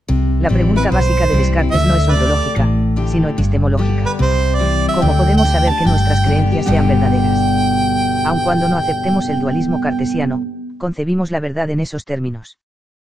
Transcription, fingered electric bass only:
0.09 0.42 C2 medium
0.50 0.85 A1 medium
0.91 1.26 B1 medium
1.32 1.67 C2 medium
1.73 2.40 D2 medium
2.56 3.22 A1 medium
3.38 4.04 G1 medium
4.20 4.86 C2 medium
5.03 5.69 D2 medium
5.85 6.51 G1 medium
6.68 10.38 G1 medium

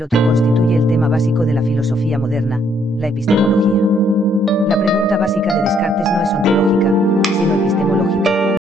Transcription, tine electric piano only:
0.12 3.25 A#2 medium
0.12 3.25 A#3 medium
0.12 3.25 D4 medium
0.12 3.26 A4 medium
0.12 3.26 C5 medium
3.28 6.41 G3 medium
3.28 6.40 G#3 medium
3.28 6.41 D#4 medium
3.28 6.42 A#4 medium
3.28 3.38 B4 medium
3.38 6.45 C5 medium
4.48 4.69 D5 medium
4.71 4.86 D#5 medium
4.87 5.46 D#5 medium
5.50 5.65 F5 medium
5.66 6.03 G5 medium
6.06 6.42 G#5 medium
6.44 8.57 G3 medium
6.44 8.57 D4 medium
6.44 8.57 F4 medium
6.44 8.57 A4 medium
6.44 8.57 A#4 medium

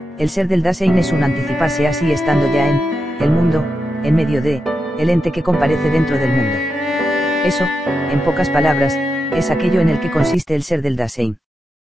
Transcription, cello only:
0.00 0.29 A#3 medium
0.89 1.48 C#4 medium
1.46 2.04 D4 loud
2.04 2.93 E4 loud
2.91 3.22 B3 medium
3.20 3.79 A3 medium
3.80 4.63 A3 medium
5.55 6.14 B3 loud
6.13 6.72 C#4 loud
6.70 7.89 D4 loud
7.88 9.32 C#4 loud
9.33 9.93 A3 loud
9.92 10.22 B3 loud
10.21 10.34 E4 loud

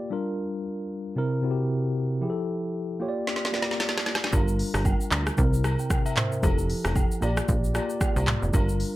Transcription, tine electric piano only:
0.00 0.13 A#3 loud
0.00 0.12 F4 medium
0.00 0.13 G4 medium
0.00 0.14 D5 loud
0.10 1.02 G3 medium
0.10 1.02 D4 medium
0.10 1.03 F4 medium
0.10 1.03 A#4 loud
1.16 1.39 C3 medium
1.16 1.40 C4 medium
1.16 1.40 E4 medium
1.16 1.41 A#4 loud
1.42 2.11 C3 medium
1.42 2.12 C4 medium
1.42 2.12 E4 medium
1.42 1.51 F#4 medium
1.51 2.16 G4 loud
2.21 3.00 F3 medium
2.21 3.01 E4 medium
2.21 3.00 G4 medium
2.21 2.30 G#4 medium
2.30 3.05 A4 loud
3.00 3.46 A#3 medium
3.00 3.47 F4 medium
3.00 3.47 G4 medium
3.00 3.09 C#5 medium
3.09 3.51 D5 loud
3.52 4.22 A#3 medium
3.52 4.22 F4 medium
3.52 4.23 G4 medium
3.52 4.23 D5 medium
4.32 5.23 G3 medium
4.32 5.23 D4 medium
4.32 5.24 F4 medium
4.32 5.24 A#4 medium
5.37 5.60 C3 medium
5.37 5.61 C4 medium
5.37 5.61 E4 medium
5.37 5.61 A#4 loud
5.79 6.04 G5 medium
6.06 6.16 E5 medium
6.17 6.31 C5 medium
6.32 6.57 A#4 medium
6.42 7.21 F3 medium
6.42 7.22 E4 medium
6.42 7.21 G4 medium
6.42 7.23 A4 medium
7.21 7.67 A#3 medium
7.21 7.68 F4 medium
7.21 7.68 G4 medium
7.21 7.69 D5 loud
7.74 8.43 A#3 medium
7.74 8.43 F4 medium
7.74 8.44 G4 medium
7.74 8.44 D5 loud
8.52 8.96 G3 medium
8.52 8.96 D4 medium
8.52 8.96 F4 medium
8.52 8.96 A#4 loud

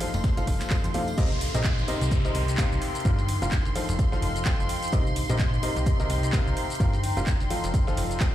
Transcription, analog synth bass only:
0.14 0.43 F1 medium
0.47 0.78 F1 loud
0.84 1.13 F2 medium
1.18 1.48 C2 loud
1.54 1.83 A#1 medium
2.01 2.30 C2 loud
2.35 2.65 C2 loud
2.72 2.79 C2 medium
3.05 3.36 G1 medium
3.42 3.71 F1 loud
3.89 4.18 F1 medium
4.22 4.53 F1 loud
4.59 4.66 F1 medium
4.93 5.23 C2 loud
5.29 5.58 A#1 loud
5.76 6.05 C2 medium
6.10 6.40 C2 loud
6.47 6.54 C2 medium
6.80 7.11 G1 loud
7.17 7.46 F1 loud
7.64 7.93 F1 medium
7.97 8.28 F1 loud

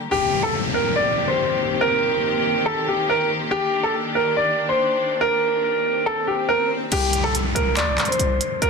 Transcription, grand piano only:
0.11 0.41 G4 loud
0.43 0.52 A4 medium
0.74 0.92 A#4 medium
0.96 1.26 D5 medium
1.28 1.78 C5 medium
1.81 2.62 A#4 medium
2.66 2.84 A4 medium
2.88 3.06 G4 medium
3.09 3.27 A#4 medium
3.51 3.81 G4 loud
3.83 3.92 A4 medium
4.15 4.33 A#4 medium
4.37 4.67 D5 medium
4.69 5.19 C5 medium
5.21 6.02 A#4 loud
6.06 6.24 A4 medium
6.27 6.46 G4 medium
6.49 6.67 A#4 medium
6.92 7.22 G4 loud
7.24 7.33 A4 medium
7.55 7.73 A#4 medium
7.77 8.07 D5 medium
8.08 8.59 C5 medium
8.62 8.69 A#4 medium

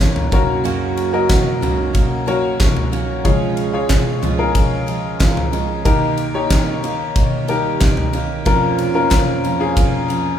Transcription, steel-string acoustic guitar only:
0.00 0.31 F3 medium
0.00 0.31 A#3 medium
0.00 0.32 C#4 medium
0.00 0.32 F4 medium
0.31 0.63 F#3 medium
0.31 0.64 A#3 medium
0.31 0.64 C#4 medium
0.31 0.64 F#4 medium
0.64 1.13 F#2 medium
0.64 1.13 C#3 medium
0.64 1.13 F#3 medium
0.64 1.13 A#3 medium
0.64 1.13 C#4 loud
0.64 1.12 F#4 loud
1.13 1.60 F#3 soft
1.13 1.61 A#3 medium
1.13 1.61 C#4 medium
1.13 1.62 F#4 medium
1.61 1.92 F#3 medium
1.61 1.93 A#3 medium
1.61 1.94 C#4 medium
1.61 1.94 F#4 medium
1.93 2.25 F#3 medium
1.93 2.26 A#3 medium
1.93 2.26 C#4 medium
1.93 2.27 F#4 medium
2.26 2.91 F#3 medium
2.26 2.91 A#3 medium
2.26 2.93 C#4 medium
2.26 2.93 F#4 medium
2.92 3.25 F#3 medium
2.92 3.25 A#3 medium
2.92 3.25 C#4 medium
2.92 3.26 F#4 medium
3.25 3.74 C#3 medium
3.25 3.74 F3 medium
3.25 3.74 G#3 medium
3.25 3.73 C#4 medium
3.25 3.72 F4 medium
3.73 4.21 G#3 soft
3.73 4.22 C#4 soft
3.73 4.22 F4 soft
4.22 4.53 F3 medium
4.22 4.54 G#3 medium
4.22 4.55 C#4 medium
4.22 4.55 F4 medium
4.54 4.85 F3 medium
4.54 4.86 G#3 medium
4.54 4.87 C#4 medium
4.54 4.88 F4 medium
4.87 5.51 F3 medium
4.87 5.51 G#3 medium
4.87 5.52 C#4 medium
4.87 5.52 F4 medium
5.52 5.85 F3 medium
5.52 5.85 G#3 medium
5.52 5.85 C#4 medium
5.52 5.86 F4 medium
5.85 6.34 D#3 medium
5.85 6.35 A#3 loud
5.85 6.34 D#4 medium
5.85 6.33 G4 loud
6.34 6.83 A#3 soft
6.34 6.83 D#4 medium
6.34 6.83 G4 medium
6.83 7.15 D#3 medium
6.83 7.15 A#3 medium
6.83 7.16 D#4 medium
6.83 7.17 G4 medium
7.16 7.46 D#3 medium
7.16 7.48 A#3 medium
7.16 7.48 D#4 medium
7.16 7.48 G4 medium
7.47 8.12 D#3 medium
7.47 8.14 A#3 medium
7.47 8.13 D#4 medium
7.47 8.14 G4 medium
8.13 8.45 D#3 medium
8.13 8.45 A#3 medium
8.13 8.46 D#4 medium
8.13 8.46 G4 medium
8.45 8.95 F3 loud
8.45 8.94 A#3 loud
8.45 8.94 C#4 loud
8.45 8.93 F4 loud
8.94 9.44 A#3 soft
8.94 9.44 C#4 medium
8.94 9.43 F4 medium
9.44 9.74 F3 medium
9.44 9.75 A#3 medium
9.44 9.76 C#4 medium
9.44 9.76 F4 medium
9.76 10.07 F3 medium
9.76 10.08 A#3 medium
9.76 10.09 C#4 medium
9.76 10.09 F4 medium
10.08 10.38 F3 medium
10.08 10.38 A#3 medium
10.08 10.38 C#4 medium
10.08 10.38 F4 medium

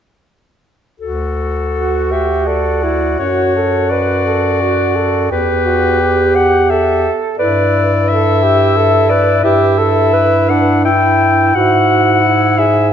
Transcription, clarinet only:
1.00 2.13 A4 soft
2.12 2.48 E5 soft
2.46 3.19 D5 soft
3.19 3.91 C#5 soft
3.90 5.30 D5 medium
5.32 6.37 B4 medium
6.36 6.72 F#5 medium
6.70 7.15 E5 soft
7.38 8.10 D5 medium
8.09 9.11 E5 medium
9.09 9.45 D5 medium
9.44 10.51 E5 medium
10.49 10.84 F#5 medium
10.85 11.57 G5 medium
11.55 12.60 F#5 medium
12.58 12.92 E5 medium

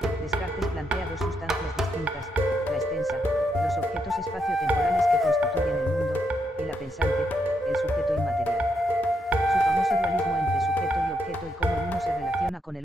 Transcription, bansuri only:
2.37 2.64 C5 medium
2.66 2.93 D5 medium
2.95 3.26 C5 medium
3.24 3.53 D5 medium
3.53 3.80 F5 medium
3.81 3.88 F5 medium
4.10 4.16 A5 medium
4.39 4.69 G5 medium
4.68 5.28 F5 loud
5.27 5.57 D5 medium
5.56 6.72 C5 medium
7.03 7.33 C5 medium
7.32 7.60 D5 medium
7.60 7.92 C5 medium
7.90 8.19 D5 medium
8.18 8.45 F5 medium
8.46 8.73 F5 medium
8.75 9.02 F5 medium
9.04 9.34 F5 medium
9.32 9.92 G5 loud
9.91 10.20 F5 loud
10.19 11.34 G5 loud
11.63 11.90 F5 medium
11.93 12.19 F5 medium
12.21 12.49 G5 medium

